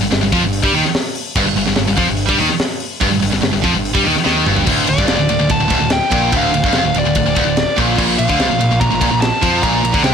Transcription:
0.01 distorted electric guitar G2
0.11 picked electric bass G1, distorted electric guitar G2, snare, open hi-hat
0.21 picked electric bass G1, distorted electric guitar G2
0.32 picked electric bass F2, distorted electric guitar F3, kick, open hi-hat
0.42 picked electric bass G1, distorted electric guitar G2
0.53 open hi-hat
0.63 picked electric bass G2, distorted electric guitar G3, kick
0.73 picked electric bass D#2, distorted electric guitar D#3, open hi-hat
0.85 snare
0.94 snare, open hi-hat
1.15 open hi-hat
1.35 picked electric bass G1, distorted electric guitar G2, kick, crash
1.44 picked electric bass G1, distorted electric guitar G2
1.56 picked electric bass G1, distorted electric guitar G2, open hi-hat
1.66 picked electric bass G1, distorted electric guitar G2, snare
1.76 picked electric bass G1, distorted electric guitar G2, snare, open hi-hat
1.88 picked electric bass G1, distorted electric guitar G2
1.97 picked electric bass F2, distorted electric guitar F3, kick, open hi-hat
2.08 picked electric bass G1, distorted electric guitar G2
2.17 open hi-hat
2.29 picked electric bass G2, distorted electric guitar G3, kick
2.38 picked electric bass D#2, distorted electric guitar D#3, open hi-hat
2.49 snare
2.59 snare, open hi-hat
2.80 open hi-hat
3.01 picked electric bass G1, distorted electric guitar G2, kick, open hi-hat
3.12 picked electric bass G1, distorted electric guitar G2
3.23 picked electric bass G1, distorted electric guitar G2, open hi-hat
3.33 picked electric bass G1, distorted electric guitar G2, snare
3.42 picked electric bass G1, distorted electric guitar G2, snare
3.53 picked electric bass G1, distorted electric guitar G2
3.64 picked electric bass F2, distorted electric guitar F3, kick, open hi-hat
3.74 picked electric bass G1, distorted electric guitar G2
3.85 open hi-hat
3.95 picked electric bass G2, distorted electric guitar G3, kick
4.06 picked electric bass D#2, distorted electric guitar D#3, open hi-hat
4.16 snare
4.26 picked electric bass D#2, distorted electric guitar D#3, snare
4.47 picked electric bass G1, distorted electric guitar G2, mid tom
4.56 floor tom
4.67 picked electric bass D1, distorted electric guitar D2, kick, crash
4.87 picked electric bass D1, distorted electric guitar D2, lead electric guitar D5, ride
4.98 picked electric bass G1, distorted electric guitar G2, kick
5.07 picked electric bass F1, distorted electric guitar F2, snare, ride
5.19 picked electric bass D1, distorted electric guitar D2
5.29 picked electric bass D1, distorted electric guitar D2, ride
5.39 picked electric bass D1, distorted electric guitar D2
5.50 picked electric bass D1, distorted electric guitar D2, lead electric guitar A5, kick, ride
5.60 picked electric bass D1, distorted electric guitar D2
5.68 picked electric bass D1, distorted electric guitar D2, kick, ride
5.72 distorted electric guitar D2
5.81 picked electric bass D1, distorted electric guitar D2
5.90 lead electric guitar G5, snare, ride
6.11 picked electric bass A#1, distorted electric guitar A#2, kick, ride
6.32 picked electric bass D1, distorted electric guitar D2, kick, ride
6.37 lead electric guitar F5
6.53 picked electric bass D1, distorted electric guitar D2, ride
6.64 picked electric bass G1, distorted electric guitar G2, kick
6.73 picked electric bass F1, distorted electric guitar F2, snare, ride
6.79 lead electric guitar F5
6.83 picked electric bass D1, distorted electric guitar D2
6.94 picked electric bass D1, distorted electric guitar D2, ride
6.99 lead electric guitar D5
7.04 picked electric bass D1, distorted electric guitar D2
7.15 picked electric bass D1, distorted electric guitar D2, kick, ride
7.26 picked electric bass D1, distorted electric guitar D2
7.36 picked electric bass D1, distorted electric guitar D2, kick, ride
7.47 picked electric bass D1, distorted electric guitar D2
7.57 snare, ride
7.78 picked electric bass A#1, distorted electric guitar A#2, kick, ride
7.98 picked electric bass A#1, distorted electric guitar A#2, kick, crash
8.18 picked electric bass A#1, distorted electric guitar A#2, lead electric guitar F5, ride
8.29 picked electric bass D2, distorted electric guitar D3, kick
8.40 picked electric bass C2, distorted electric guitar C3, snare, ride
8.51 picked electric bass A#1, distorted electric guitar A#2
8.61 picked electric bass A#1, distorted electric guitar A#2, ride
8.72 picked electric bass A#1, distorted electric guitar A#2
8.80 picked electric bass A#1, distorted electric guitar A#2, lead electric guitar A#5, kick, ride
8.92 picked electric bass A#1, distorted electric guitar A#2
9.01 picked electric bass A#1, distorted electric guitar A#2, kick, ride
9.11 picked electric bass A#1, distorted electric guitar A#2
9.21 lead electric guitar A5, snare, ride
9.43 picked electric bass F2, distorted electric guitar F3, kick, ride
9.63 picked electric bass A#1, distorted electric guitar A#2, lead electric guitar A#5, kick, ride
9.84 picked electric bass A#1, distorted electric guitar A#2, ride
9.94 picked electric bass D2, distorted electric guitar D3, kick
10.04 picked electric bass C2, distorted electric guitar C3, lead electric guitar G5, snare, ride

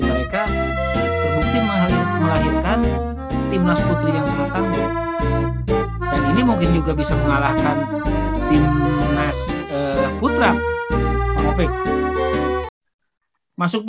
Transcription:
Already playing: accordion D#5
0.00 upright bass C#2, steel-string acoustic guitar C#3 F3 A#3 F4 G4
0.30 accordion E5, muted upright bass stroke
0.46 upright bass C2, steel-string acoustic guitar C3 G3 A#3 E4 G4
0.76 violin C5
0.94 upright bass F2, steel-string acoustic guitar C3 G3 A#3 E4 G4, violin A#4
1.41 upright bass E2, steel-string acoustic guitar C3 G3 A#3 E4 G4, violin G5
1.88 upright bass G2, steel-string acoustic guitar C3 G3 A#3 E4 G4, accordion F4, violin G4
2.20 accordion D#4
2.36 upright bass C2, steel-string acoustic guitar C3 G3 A#3 D#4 G4
2.66 steel-string acoustic guitar A#3 D#4 G4, accordion A#3
2.83 upright bass D2, steel-string acoustic guitar C3 G3 A#3 D#4 G4
3.16 accordion C4
3.30 upright bass C2, steel-string acoustic guitar C3 G3 A#3 D#4 G4, accordion C4
3.63 accordion D4
3.78 upright bass A#1, steel-string acoustic guitar C3 G3 A#3 D#4 G4
4.09 accordion C#4
4.26 upright bass A1, steel-string acoustic guitar E3 G3 C#4 E4 A4
4.55 steel-string acoustic guitar C#4 E4 A4, accordion E4
4.72 steel-string acoustic guitar E3 G3 C#4 E4 A4
5.20 upright bass B1, steel-string acoustic guitar E3 G3 C#4 E4 A4
5.67 upright bass A1, steel-string acoustic guitar E3 G3 C#4 E4 A4
5.72 accordion G4
6.01 accordion F4
6.15 upright bass G#1, steel-string acoustic guitar C3 F3 C4 D4 G#4
6.46 steel-string acoustic guitar C4 D4 G#4, accordion C4
6.63 upright bass C2, steel-string acoustic guitar C3 F3 C4 D4 G#4
6.97 accordion D4
7.09 upright bass A#1, steel-string acoustic guitar C3 F3 C4 D4 G#4
7.44 accordion D#4
7.57 upright bass G#1, steel-string acoustic guitar C3 F3 C4 D4 G#4
7.92 accordion D4
8.05 upright bass G1, steel-string acoustic guitar D3 F3 B3 D4 G4
8.10 accordion D#4
8.35 steel-string acoustic guitar B3 D4 G4
8.40 accordion F4
8.51 upright bass B1, steel-string acoustic guitar D3 F3 B3 D4 G4
8.85 violin B4
9.00 upright bass C2, steel-string acoustic guitar D3 F3 B3 D4 G4, violin D5
9.32 violin B4
9.47 upright bass D2, steel-string acoustic guitar D3 F3 B3 D4 G4, violin G4
9.93 upright bass D#2, steel-string acoustic guitar D#3 G3 A#3 D4, accordion C5
9.97 steel-string acoustic guitar G4
10.26 steel-string acoustic guitar A#3 D4 G4, accordion A#4
10.44 steel-string acoustic guitar D#3 G3 A#3 D4 G4
10.90 upright bass A#1, steel-string acoustic guitar D#3 G3 A#3 D4 G4, accordion G4
11.38 steel-string acoustic guitar D#3 G3 A#3 D4 G4
11.61 accordion F4
11.69 accordion F#4
11.85 upright bass D2, steel-string acoustic guitar D3 A3 C4 F#4 A4
12.15 steel-string acoustic guitar C4 F#4 A4, violin C5
12.33 steel-string acoustic guitar D3 A3 C4 F#4 A4, violin B4
12.64 violin A4

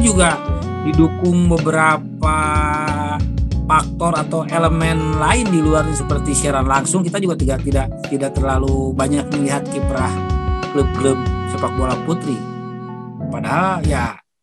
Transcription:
Already playing: tine electric piano D3 F#3 G#3 B3 C#4 E4, tenor saxophone C#4
0.00 fingered electric bass D2
0.15 kick
0.30 tenor saxophone D4, cross-stick, closed hi-hat
0.48 fingered electric bass E2, kick
0.61 fingered electric bass F#2, tine electric piano B2 E3 G#3 A3, tenor saxophone F#4, closed hi-hat
0.65 tine electric piano B3
0.94 fingered electric bass F#2, kick, closed hi-hat
1.25 closed hi-hat
1.45 kick
1.57 tine electric piano B2 E3 G#3 A3, cross-stick, closed hi-hat
1.62 tine electric piano C#4
1.90 closed hi-hat
2.23 fingered electric bass E2, tine electric piano A3 C#4, kick, closed hi-hat
2.42 tine electric piano F#4, cross-stick
2.55 fingered electric bass E2, tine electric piano C#4 E4, kick, closed hi-hat
2.74 tine electric piano A3 C#4, closed hi-hat
2.86 fingered electric bass F#2, tine electric piano D3 E3 G#3 A#3, cross-stick, closed hi-hat
2.90 tine electric piano C#4
3.20 fingered electric bass A#1, kick, cross-stick, closed hi-hat
3.38 kick, closed hi-hat
3.51 fingered electric bass B1, tine electric piano D3 E3 F#3 A3, kick, closed hi-hat
3.55 tine electric piano C#4
3.83 closed hi-hat
4.15 tine electric piano D3 E3 F#3 A3, cross-stick, closed hi-hat
4.20 tine electric piano C#4
4.26 tine electric piano D4
4.49 tenor saxophone D4, closed hi-hat
4.66 kick
4.81 fingered electric bass D2, tenor saxophone A4, closed hi-hat
5.00 cross-stick
5.13 fingered electric bass B1, kick, closed hi-hat
5.31 kick
5.46 tenor saxophone G#4, cross-stick, closed hi-hat
5.64 fingered electric bass C#2, kick
5.78 fingered electric bass A#1, closed hi-hat
6.00 tenor saxophone F#4
6.09 fingered electric bass B1, tine electric piano D3 E3 F#3 A3, kick, closed hi-hat
6.14 tine electric piano B3
6.20 tine electric piano C#4
6.42 closed hi-hat
6.62 kick
6.73 tine electric piano D3 E3 F#3 A3, cross-stick, closed hi-hat
6.78 tine electric piano D#4
6.84 tine electric piano E4
7.08 closed hi-hat
7.40 fingered electric bass A1, kick, closed hi-hat
7.59 cross-stick
7.72 fingered electric bass G#1, tine electric piano C#5, kick, closed hi-hat
7.92 tine electric piano E5
8.04 tine electric piano F#5, cross-stick, closed hi-hat
8.24 tine electric piano F#4 A4 G#5
8.36 fingered electric bass D#2, tine electric piano D4 F#4 A5, kick, closed hi-hat
8.54 tine electric piano B3 D4, kick
8.67 fingered electric bass E2, tine electric piano D3 F#3 G#3 B3, kick, closed hi-hat
8.72 tine electric piano C#4
8.98 tenor saxophone A#3, closed hi-hat
9.03 tenor saxophone B3
9.32 tine electric piano D3 F#3 G3 B3, cross-stick, closed hi-hat
9.37 tine electric piano C#4
9.41 tine electric piano G#3
9.65 tenor saxophone C#4, open hi-hat
9.83 kick
9.97 fingered electric bass F#2, tenor saxophone F#4, closed hi-hat
10.17 cross-stick
10.30 fingered electric bass D2, kick, closed hi-hat
10.48 kick
10.63 cross-stick, closed hi-hat
10.81 fingered electric bass E2, kick
10.93 fingered electric bass F#2, tine electric piano B2 E3 G#3 A3, closed hi-hat
10.98 tine electric piano B3
11.26 fingered electric bass F#2, kick, closed hi-hat
11.58 closed hi-hat
11.78 kick
11.90 tine electric piano B2 E3 G#3 A3, cross-stick, closed hi-hat
11.94 tine electric piano B3
12.24 open hi-hat
12.89 tine electric piano A5
13.18 tine electric piano F#2 D3 E3 G#3 A#3 E5
13.23 tine electric piano C4
13.29 tine electric piano C#4
13.83 fingered electric bass E2, tine electric piano D3 F#3 G#3 B3, kick, closed hi-hat, crash
13.87 tine electric piano C#4

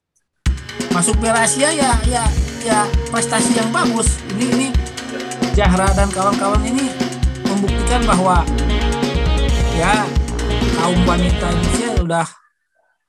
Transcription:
0.46 analog synth pad C#3 A#3 G#4, kick, closed hi-hat, ride
0.57 closed hi-hat, ride
0.69 ride
0.80 snare, closed hi-hat
0.91 snare, closed hi-hat, ride
1.02 closed hi-hat, ride
1.13 kick, ride
1.24 closed hi-hat, ride
1.36 closed hi-hat, ride
1.48 closed hi-hat
1.59 ride
1.71 closed hi-hat
1.81 snare, closed hi-hat, ride
1.93 kick, closed hi-hat
2.04 kick, ride
2.15 closed hi-hat, ride
2.26 analog synth pad A#4, kick, closed hi-hat, open hi-hat
2.37 kick, closed hi-hat
2.48 ride
2.61 closed hi-hat
2.71 snare, closed hi-hat, ride
2.84 snare, closed hi-hat
2.94 kick, ride
3.06 closed hi-hat
3.16 closed hi-hat, ride
3.29 closed hi-hat
3.39 snare, ride
3.45 snare, ride
3.50 snare, closed hi-hat, ride
3.56 snare, ride
3.62 closed hi-hat, ride
3.74 closed hi-hat
3.84 snare, ride
3.96 closed hi-hat
4.06 analog synth pad C3 F#4, kick, closed hi-hat, ride
4.18 closed hi-hat, ride
4.29 ride
4.41 snare, closed hi-hat
4.52 snare, closed hi-hat, ride
4.64 closed hi-hat, ride
4.74 kick, ride
4.86 closed hi-hat, ride
4.97 closed hi-hat, ride
5.09 closed hi-hat
5.20 ride
5.31 closed hi-hat
5.42 snare, closed hi-hat, ride
5.54 kick, closed hi-hat
5.65 kick, ride
5.77 closed hi-hat, ride
5.87 analog synth pad C4, kick, closed hi-hat, open hi-hat
5.99 kick, closed hi-hat
6.10 ride
6.22 closed hi-hat
6.32 snare, closed hi-hat, ride
6.44 snare, closed hi-hat
6.55 kick, ride
6.67 closed hi-hat
6.78 closed hi-hat, ride
6.90 closed hi-hat
7.00 snare, ride
7.12 closed hi-hat, ride
7.23 kick, closed hi-hat, ride
7.35 closed hi-hat, ride
7.45 snare, ride
7.57 closed hi-hat
7.68 detuned saw bass A#1, analog synth pad C#3 A#3 G#4, overdriven electric guitar A#3, kick, closed hi-hat, ride
7.80 closed hi-hat, ride
7.90 ride
8.02 detuned saw bass F1, snare, closed hi-hat
8.12 snare, closed hi-hat, ride
8.25 closed hi-hat, ride
8.35 kick, ride
8.47 detuned saw bass A#1, closed hi-hat, ride
8.58 closed hi-hat, ride
8.69 overdriven electric guitar G#3, closed hi-hat
8.80 detuned saw bass A#1, overdriven electric guitar A#3, ride
8.92 closed hi-hat
9.03 overdriven electric guitar C#4, snare, closed hi-hat, ride
9.15 detuned saw bass A#1, overdriven electric guitar A#3, kick, closed hi-hat
9.26 overdriven electric guitar D#4, kick, ride
9.37 overdriven electric guitar C#4, closed hi-hat, ride
9.49 detuned saw bass A#1, overdriven electric guitar A#3, kick, closed hi-hat, open hi-hat
9.60 kick, closed hi-hat
9.72 ride
9.83 detuned saw bass F1, closed hi-hat
9.93 snare, closed hi-hat, ride
10.05 snare, closed hi-hat
10.15 kick, ride
10.28 detuned saw bass A#1, closed hi-hat
10.39 closed hi-hat, ride
10.50 overdriven electric guitar G#3, closed hi-hat
10.61 detuned saw bass A#1, overdriven electric guitar A#3, snare, ride
10.67 snare, ride
10.72 snare, closed hi-hat, ride
10.79 snare, ride
10.83 overdriven electric guitar C#4, closed hi-hat, ride
10.96 detuned saw bass A#1, overdriven electric guitar A#3, closed hi-hat
11.06 overdriven electric guitar D#4, snare, ride
11.18 overdriven electric guitar C#4, closed hi-hat
11.29 detuned saw bass G#1, analog synth pad C3 F#4, overdriven electric guitar G#3, kick, closed hi-hat, ride
11.41 closed hi-hat, ride
11.52 ride
11.63 detuned saw bass D#1, snare, closed hi-hat
11.74 snare, closed hi-hat, ride
11.86 closed hi-hat, ride
11.97 kick, ride

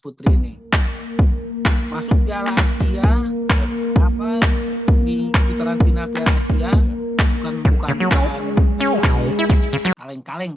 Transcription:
0.27 ambient pad A#3 A#4, kick
0.73 kick, clap
1.19 kick
1.65 kick, clap
2.11 kick
2.47 clap
2.57 kick, clap
2.80 kick
3.04 kick
3.50 kick, clap
3.96 kick
4.42 kick, clap
4.88 kick
5.34 kick, clap
5.80 kick
6.16 clap
6.27 kick, clap
6.50 kick
6.73 kick
7.19 kick, clap
7.65 acid bass C#3, ambient pad G#3 G#4, kick
7.88 acid bass C#3
8.00 acid bass F#3
8.11 acid bass C#4, kick, clap
8.23 acid bass E4
8.57 kick
8.80 acid bass C#4
8.93 acid bass F#3
9.03 acid bass B2, kick, clap
9.27 acid bass C#3
9.39 acid bass E4
9.50 acid bass C#3, kick
9.73 acid bass C#3
9.85 acid bass F#3, clap

